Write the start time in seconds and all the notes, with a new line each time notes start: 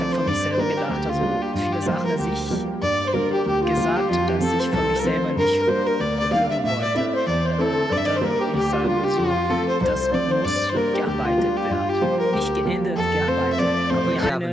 Already playing: F3 A3 C4 D5
0.12 C5
0.26 G2 D5
0.52 C5
0.57 G3 A#3 D4 A#4
0.77 G4
0.89 D2 G4
1.09 F4
1.21 G3 A#3 D4
1.42 G4
1.54 G2 F4
1.73 G4
1.82 F3 G3 D5
1.86 A#3 C5
2.05 A#4
2.19 D2 G4
2.50 F3 G3 A#3
2.81 G2 D5
3.06 C5
3.13 D3 G3 A#3 A#4
3.31 G4
3.45 D2 G4
3.62 F4
3.76 D3 G3 A#3
3.95 G4
4.09 F2 F4
4.26 G4
4.40 F3 A3 C4 A4
4.59 C5
4.72 C2 A4
4.96 A#4 C5
5.04 F3 A3 C4 C5
5.36 G2 A#4
5.61 A#4
5.67 G3 A#3 D4 C5
5.86 A#4
5.99 D2 D5
6.18 D5
6.31 G3 A#3 D4 F5
6.45 F5
6.49 E5
6.63 A2 E5
6.82 D5
6.95 A3 C4 E4 E5
7.14 C5
7.26 E2 D5
7.45 C5
7.58 A3 C4 E4 A4
7.90 G2 D5
7.97 E5
8.04 D5
8.15 C5
8.21 G3 A#3 D4 A#4
8.39 G4
8.53 D2 G4
8.73 F4
8.85 G3 A#3 D4 F4
9.04 G4
9.17 F2 F4
9.49 F3 A3 C4 A4
9.68 C5
9.80 C2 C5
10.11 F3 A3 C4 D5
10.30 C5
10.43 G2 D5
10.69 C5
10.74 G3 A#3 D4 A#4
10.94 G4
11.04 D2 G4 A4
11.08 G4
11.25 F4
11.38 G3 A#3 D4
11.57 G4
11.69 G2 F4
11.89 G4
12.01 F3 G3 A#3 C5
12.19 A#4
12.33 D2 G4
12.65 F3 G3 A#3
12.96 F2 A4
13.27 F3 A3 C4 C5
13.53 E5
13.58 F3 A3 C4 D5
13.76 D5
13.90 F3 A3 C4 C5
14.21 C2 A4